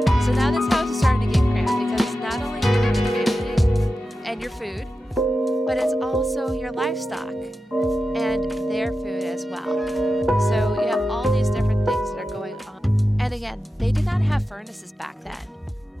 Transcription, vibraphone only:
0.06 2.27 G#3 medium
0.06 2.28 B3 loud
0.06 2.27 F#4 medium
0.06 2.27 G#4 medium
2.63 3.90 G#3 loud
2.63 3.90 F#4 loud
2.63 3.90 A#4 medium
2.63 3.91 B4 loud
5.16 7.37 C4 medium
5.16 7.38 A#4 medium
5.16 7.38 C5 medium
5.16 7.38 D#5 loud
7.71 9.49 C4 medium
7.71 9.50 A#4 medium
7.71 9.50 D5 medium
7.71 9.50 D#5 loud
9.65 9.93 C4 medium
9.65 9.94 A#4 medium
9.65 9.94 D5 medium
9.65 9.94 D#5 medium
9.94 10.25 C4 medium
9.94 10.25 A#4 medium
9.94 10.25 D5 medium
9.94 10.26 D#5 medium
10.27 12.48 G#3 medium
10.27 12.49 F#4 medium
10.27 12.49 G#4 medium
10.27 12.49 D#5 loud

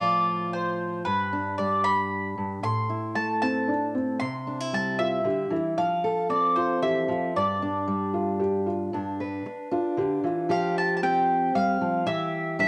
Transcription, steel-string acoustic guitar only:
0.00 1.03 A2 medium
0.00 1.06 F3 medium
0.00 1.06 F4 soft
1.06 2.36 G2 medium
1.33 2.64 D4 soft
1.59 2.61 G3 medium
2.38 2.62 G2 medium
2.63 4.17 A2 medium
2.90 4.18 E4 soft
3.15 4.18 A3 medium
4.21 5.24 C3 medium
4.47 4.60 D4 medium
4.60 5.78 E4 soft
4.73 5.75 G3 medium
5.24 5.50 D3 medium
5.50 5.77 E3 medium
5.78 7.07 F3 medium
6.04 7.32 A4 medium
6.29 7.32 C4 medium
6.82 7.09 E3 medium
7.08 7.35 F3 medium
7.36 8.92 G2 medium
7.62 8.93 D4 medium
7.88 8.89 G3 medium
8.93 9.45 G2 medium
8.93 9.70 D4 medium
9.20 10.47 B4 medium
9.46 muted steel-string acoustic guitar stroke medium
9.71 10.50 D4 medium
9.97 10.23 D3 medium
10.24 10.50 E3 medium
10.49 11.54 F3 medium
10.49 11.03 G4 medium
11.03 12.04 C4 medium
11.03 12.06 G4 medium
11.55 11.81 G3 medium
11.81 12.07 F3 medium
12.06 12.68 E3 medium
12.06 12.68 G4 medium
12.59 12.68 G3 medium
12.59 12.68 D4 medium

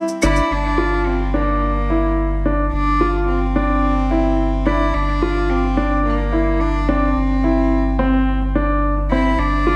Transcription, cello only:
0.23 0.54 E4 loud
0.52 1.08 D4 medium
1.06 1.37 C4 medium
1.35 2.45 A#3 medium
2.73 3.24 D4 medium
3.28 4.68 C4 medium
4.66 4.96 E4 medium
4.94 5.51 D4 medium
5.50 6.05 C4 medium
6.06 6.62 A#3 medium
6.60 6.90 D4 medium
6.88 8.27 C4 medium
9.11 9.40 E4 medium
9.39 9.75 D4 medium

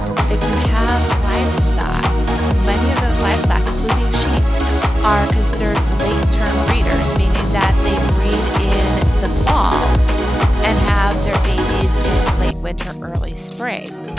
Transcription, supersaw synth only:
0.18 0.35 B3 medium
0.18 0.35 D#4 medium
0.18 0.35 G#4 medium
0.18 0.35 B4 medium
0.18 0.35 F#5 medium
0.41 0.62 B3 medium
0.41 0.62 D#4 medium
0.41 0.62 G#4 medium
0.41 0.62 B4 medium
0.41 0.62 G#5 loud
0.65 0.85 A#3 medium
0.65 0.85 D#4 medium
0.65 0.85 F#4 medium
0.65 0.85 A#4 medium
0.65 0.85 D#5 loud
0.88 1.20 A#3 medium
0.88 1.20 D#4 medium
0.88 1.20 F#4 medium
0.88 1.20 A#4 medium
0.88 1.20 F#5 medium
1.23 1.55 A#3 medium
1.23 1.55 D#4 medium
1.23 1.55 F#4 medium
1.23 1.55 A#4 medium
1.23 1.55 D#5 loud
1.58 1.74 A#3 medium
1.58 1.74 D#4 medium
1.58 1.74 F#4 medium
1.58 1.74 A#4 medium
1.58 1.74 F#5 medium
2.04 2.21 A#3 medium
2.04 2.21 D#4 medium
2.04 2.21 F#4 medium
2.04 2.21 A#4 medium
2.04 2.21 F#5 medium
2.27 2.48 A#3 loud
2.27 2.48 D#4 medium
2.27 2.48 F#4 medium
2.27 2.48 A#4 medium
2.27 2.48 G#5 loud
2.51 2.71 A#3 medium
2.51 2.71 F#4 medium
2.74 3.06 A#3 medium
2.74 3.06 D#4 medium
2.74 3.06 F#4 medium
2.74 3.06 A#4 medium
2.74 3.06 F#5 medium
3.09 3.41 A#3 medium
3.09 3.41 D#4 medium
3.09 3.41 F#4 medium
3.09 3.41 A#4 medium
3.09 3.41 D#5 medium
3.44 3.60 A#3 medium
3.44 3.60 D#4 medium
3.44 3.60 F#4 medium
3.44 3.60 A#4 medium
3.44 3.60 F#5 medium
3.90 4.07 A#3 medium
3.90 4.07 D#4 medium
3.90 4.07 F#4 medium
3.90 4.07 A#4 medium
3.90 4.07 F#5 medium
4.13 4.34 A#3 medium
4.13 4.34 D#4 medium
4.13 4.34 F#4 medium
4.13 4.34 A#4 medium
4.13 4.34 G#5 loud
4.37 4.57 C#4 loud
4.37 4.57 E4 medium
4.37 4.57 C#5 medium
4.37 4.57 E5 loud
4.60 4.92 C#4 medium
4.60 4.92 E4 medium
4.60 4.92 G#4 medium
4.60 4.92 C#5 medium
4.60 4.92 F#5 medium
4.95 5.27 C#4 medium
4.95 5.27 E4 medium
4.95 5.27 G#4 medium
4.95 5.27 C#5 medium
4.95 5.27 E5 medium
5.30 5.46 C#4 medium
5.30 5.46 E4 medium
5.30 5.46 C#5 medium
5.30 5.46 F#5 medium
5.76 5.93 C#4 medium
5.76 5.93 E4 medium
5.76 5.93 G#4 medium
5.76 5.93 C#5 medium
5.76 5.93 F#5 medium
6.00 6.20 C#4 medium
6.00 6.20 E4 medium
6.00 6.20 G#4 medium
6.00 6.20 C#5 medium
6.00 6.20 G#5 loud
6.23 6.43 C#4 loud
6.23 6.43 E4 medium
6.23 6.43 G#4 medium
6.23 6.43 C#5 medium
6.23 6.43 E5 loud
6.46 6.78 C#4 medium
6.46 6.78 E4 medium
6.46 6.78 G#4 medium
6.46 6.78 C#5 medium
6.46 6.78 F#5 medium
6.81 7.13 C#4 medium
6.81 7.13 E4 medium
6.81 7.13 G#4 medium
6.81 7.13 C#5 medium
6.81 7.13 E5 loud
7.16 7.32 C#4 medium
7.16 7.32 E4 medium
7.16 7.32 G#4 medium
7.16 7.32 F#5 medium
7.62 8.06 C#4 loud
7.62 8.06 E4 medium
7.62 8.06 G#4 medium
7.62 8.06 C#5 loud
7.62 8.06 G#5 loud
8.09 8.29 D#4 loud
8.09 8.29 F#4 medium
8.09 8.29 G#4 medium
8.09 8.29 B4 medium
8.09 8.29 D#5 loud
8.32 8.64 D#4 medium
8.32 8.64 F#4 medium
8.32 8.64 G#4 medium
8.32 8.64 B4 medium
8.32 8.64 F#5 medium
8.67 8.99 D#4 medium
8.67 8.99 F#4 medium
8.67 8.99 G#4 medium
8.67 8.99 B4 medium
8.67 8.99 D#5 loud
9.02 9.18 G#4 medium
9.02 9.18 B4 medium
9.48 9.65 D#4 medium
9.48 9.65 F#4 medium
9.48 9.65 G#4 medium
9.48 9.65 B4 medium
9.48 9.65 F#5 medium
9.72 9.92 D#4 medium
9.72 9.92 F#4 medium
9.72 9.92 G#4 medium
9.72 9.92 B4 medium
9.72 9.92 G#5 loud
9.95 10.15 D#4 medium
9.95 10.15 F#4 medium
9.95 10.15 G#4 medium
9.95 10.15 B4 medium
9.95 10.15 D#5 loud
10.18 10.50 D#4 medium
10.18 10.50 F#4 medium
10.18 10.50 G#4 medium
10.18 10.50 B4 medium
10.18 10.50 F#5 medium
10.53 10.85 D#4 medium
10.53 10.85 F#4 medium
10.53 10.85 G#4 medium
10.53 10.85 B4 medium
10.53 10.85 D#5 loud
10.88 11.04 B4 medium
11.34 11.51 D#4 medium
11.34 11.51 F#4 medium
11.34 11.51 G#4 medium
11.34 11.51 B4 medium
11.34 11.51 F#5 medium
11.58 11.78 D#4 medium
11.58 11.78 F#4 medium
11.58 11.78 G#4 medium
11.58 11.78 B4 medium
11.58 11.78 G#5 loud
11.81 12.01 B3 loud
11.81 12.01 D#4 medium
12.04 12.36 B3 medium
12.04 12.36 D#4 medium
12.04 12.36 G#4 medium
12.04 12.36 B4 medium
12.04 12.36 F#5 medium
12.39 12.51 B3 medium
12.39 12.51 D#4 medium
12.39 12.51 G#4 medium
12.39 12.51 B4 medium
12.39 12.51 D#5 loud

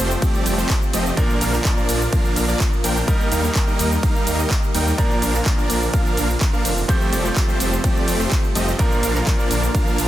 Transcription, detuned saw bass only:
0.00 0.16 F1 medium
0.46 0.64 F1 medium
0.94 1.12 F1 medium
1.41 1.59 A#1 loud
1.89 2.07 A#1 medium
2.36 2.54 A#1 medium
2.84 3.02 A#1 medium
3.32 3.50 D#2 loud
3.79 3.97 D#2 loud
4.27 4.45 D#2 medium
4.75 4.92 D#2 medium
5.22 5.40 A#1 loud
5.70 5.88 A#1 loud
6.17 6.35 A#1 medium
6.65 6.83 F1 medium
7.13 7.31 F1 loud
7.60 7.78 F1 loud
8.08 8.26 F1 medium
8.56 8.73 F1 medium
9.03 9.21 A#1 loud
9.51 9.69 A#1 medium
9.98 10.08 A#1 medium

